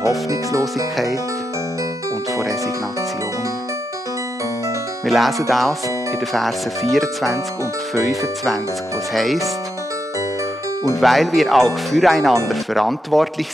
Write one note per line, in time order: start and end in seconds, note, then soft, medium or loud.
0.06 0.41 D#2 soft
0.06 0.32 F#5 medium
0.29 0.56 B4 soft
0.43 0.82 B3 soft
0.54 0.80 A4 soft
0.79 1.19 D#3 soft
0.79 1.05 B4 soft
1.05 1.31 F#5 soft
1.17 1.54 B3 soft
1.28 1.54 A4 soft
1.54 1.89 E2 soft
1.54 1.80 G5 medium
1.78 2.04 B4 soft
2.03 2.27 G4 soft
2.27 2.61 B2 soft
2.27 2.52 B5 medium
2.50 2.75 D5 soft
2.61 2.99 B3 soft
2.74 2.98 F#4 soft
2.97 3.34 F#3 soft
2.97 3.22 D5 soft
3.21 3.46 B5 soft
3.32 3.70 B3 soft
3.45 3.70 F#4 soft
3.69 3.94 D5 soft
3.93 4.18 F#4 soft
4.06 4.41 B3 soft
4.17 4.40 B5 soft
4.40 4.75 A#2 medium
4.40 4.65 C#6 medium
4.63 4.89 E5 soft
4.75 5.13 C#4 soft
4.87 5.13 F#4 soft
5.11 5.49 A#3 soft
5.11 5.36 E5 soft
5.35 5.60 C#6 soft
5.47 5.83 C#4 soft
5.60 5.83 F#4 soft
5.83 6.17 B2 medium
5.83 6.07 B5 medium
6.06 6.30 D5 soft
6.28 6.52 F#4 soft
6.52 6.87 F#2 medium
6.52 6.77 C6 medium
6.75 7.01 D5 medium
6.89 7.27 D4 soft
7.01 7.26 A4 soft
7.26 7.63 F#3 soft
7.26 7.50 D5 soft
7.49 7.74 C6 medium
7.60 7.96 D4 medium
7.73 7.97 A4 medium
7.97 8.31 G2 medium
7.97 8.22 B5 medium
8.20 8.45 D5 soft
8.43 8.67 G4 soft
8.67 9.03 F#2 medium
8.67 8.93 C6 medium
8.92 9.17 D5 soft
9.04 9.42 D4 soft
9.17 9.42 A4 medium
9.40 9.78 F#3 soft
9.40 9.66 D5 medium
9.65 9.90 C6 medium
9.78 10.13 D4 medium
9.91 10.14 A4 medium
10.14 10.49 G2 medium
10.14 10.39 B5 medium
10.39 10.63 D5 medium
10.63 10.86 G4 medium
10.88 11.22 E2 medium
10.88 11.12 C6 medium
11.10 11.35 C5 medium
11.34 11.59 G4 soft
11.60 11.96 E2 medium
11.60 11.86 A5 medium
11.86 12.12 C5 medium
12.10 12.36 G4 medium
12.35 12.63 D2 medium
12.35 12.63 A5 medium